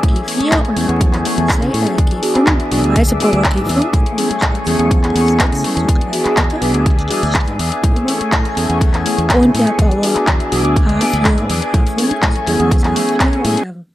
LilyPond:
<<
  \new Staff \with { instrumentName = "String machine" } { \time 4/4 \key a \major \tempo 4 = 123 <a gis'' cis'''>1 | <gis' e'' d'''>1 | <a gis'' cis'''>1 | <gis' e'' d'''>1 |
<a gis'' cis'''>1 | <gis' e'' d'''>1 | <a gis'' cis'''>1 | }
  \new Staff \with { instrumentName = "Tine electric piano" } { \time 4/4 \key a \major r8 <b cis' e' gis'>16 r8. <b cis' e' gis'>16 <b cis' e' gis'>8 <b cis' e' gis'>4.~ <b cis' e' gis'>16 | r8 <b d' fis' gis'>4 <b d' fis' gis'>16 <b d' fis' gis'>16 r8 <b d' fis' gis'>16 r4 r16 | r8 <b cis' e' gis'>16 r8. <b cis' e' gis'>16 <b cis' e' gis'>8 <b cis' e' gis'>4.~ <b cis' e' gis'>16 | r8 <b d' fis' gis'>4 <b d' fis' gis'>16 <b d' fis' gis'>16 r8 <b d' fis' gis'>16 r4 r16 |
r8 <b cis' e' gis'>16 r8. <b cis' e' gis'>16 <b cis' e' gis'>8 <b cis' e' gis'>4.~ <b cis' e' gis'>16 | r8 <b d' fis' gis'>4 <b d' fis' gis'>16 <b d' fis' gis'>16 r8 <b d' fis' gis'>16 r4 r16 | r8 <b cis' e' gis'>16 r8. <b cis' e' gis'>16 <b cis' e' gis'>8 <b cis' e' gis'>4.~ <b cis' e' gis'>16 | }
  \new Staff \with { instrumentName = "Clean electric guitar" } { \time 4/4 \key a \major e8. <a cis' gis'>16 <e a cis' gis'>8 <e a cis' gis'>16 <a cis' gis'>8 <a cis' gis'>16 <e a cis' gis'>8 <e a gis'>8 <e a cis' gis'>16 <a cis' gis'>16 | <b d' gis'>8. <b d' gis'>16 <e gis'>8 <e b d' gis'>16 <b d' gis'>8 <b d' gis'>16 <e b d' gis'>8 <d' gis'>8 <e b d' gis'>16 <b d' gis'>16 | <e a cis' gis'>8. <a cis' gis'>16 <e a gis'>8 <e a cis' gis'>16 <a cis' gis'>8 <a cis' gis'>16 <e a cis' gis'>8 gis'8 <e a cis' gis'>16 <a cis' gis'>16 | <e b d' gis'>8. <b d' gis'>16 <e d' gis'>8 <e b d' gis'>16 <b d' gis'>8 <b d' gis'>16 <e b d' gis'>8 gis'8 <e b d' gis'>16 <b d' gis'>16 |
<e a gis'>8. <a cis' gis'>16 e8 <e a cis' gis'>16 <a cis' gis'>8 <a cis' gis'>16 <e a cis' gis'>8 gis'8 <e a cis' gis'>16 <a cis' gis'>16 | <e b d' gis'>8. <b d' gis'>16 <e d' gis'>8 <e b d' gis'>16 <b d' gis'>8 <b d' gis'>16 <e b d' gis'>8 gis'8 <e b d' gis'>16 <b d' gis'>16 | <e a gis'>8. <a cis' gis'>16 <e gis'>8 <e a cis' gis'>16 <a cis' gis'>8 <a cis' gis'>16 <e a cis' gis'>8 gis'8 <e a cis' gis'>16 <a cis' gis'>16 | }
  \new Staff \with { instrumentName = "Fingered electric bass" } { \clef bass \time 4/4 \key a \major a,16 r8. a,16 r16 e,16 e,8. r16 e,8 cis16 a,16 r16 | e,16 r8. e,16 r16 b,,16 d,8. r16 d,8 gis,16 e,16 r16 | a,16 r8. a,16 r16 e,16 e,8. e,8. cis16 r16 e,16 | e,16 r8. e,16 r16 b,,16 d,8. r16 d,8 gis,16 e,16 r16 |
a,16 r8. a,16 r16 e,16 e,8. r16 e,8 cis16 a,16 r16 | e,16 r8. e,16 r16 b,,16 d,8. r16 d,8 gis,16 e,16 r16 | a,16 r8. a,16 r16 e,16 e,8. r4 a,16 r16 | }
  \new DrumStaff \with { instrumentName = "Drums" } \drummode { \time 4/4 <hh bd>16 hh16 hho16 hh16 <hc hh bd>16 hh16 hho16 hh16 <hh bd>16 <hc hh>16 hho16 hh16 <hc hh bd>16 hh16 hho16 hh16 | <hh bd>16 hh16 hho16 <hc hh>16 <hc hh bd>16 hh16 hho16 hh16 <hh bd>16 hh16 hho16 hh16 <hc hh bd>16 hh16 hho16 hh16 | <hh bd>16 hh16 hho16 hh16 <hc hh bd>16 hh16 hho16 hh16 <hh bd>16 <hc hh>16 hho16 hh16 <hc hh bd>16 hh16 hho16 hh16 | <hh bd>16 hh16 hho16 <hc hh>16 <hc hh bd>16 hh16 hho16 hh16 <hh bd>16 hh16 hho16 hh16 <hc hh bd>16 hh16 hho16 hh16 |
<hh bd>16 hh16 hho16 hh16 <hc hh bd>16 hh16 hho16 hh16 <hh bd>16 <hc hh>16 hho16 hh16 <hc hh bd>16 hh16 hho16 hh16 | <hh bd>16 hh16 hho16 <hc hh>16 <hc hh bd>16 hh16 hho16 hh16 <hh bd>16 hh16 hho16 hh16 <hc hh bd>16 hh16 hho16 hh16 | <hh bd>16 hh16 hho16 hh16 <hc hh bd>16 hh16 hho16 hh16 <hh bd>16 <hc hh>16 hho16 hh16 <hc hh bd>16 hh16 hho16 hh16 | }
>>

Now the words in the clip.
G4 und der Bauer G6, äh, G5, der weiße Bauer G5 und der schwarze Bauer G6 sind sogenannte Witter, weil die stehen sich direkt gegenüber. Und der Bauer H4 und H5, also der weiße H4 und der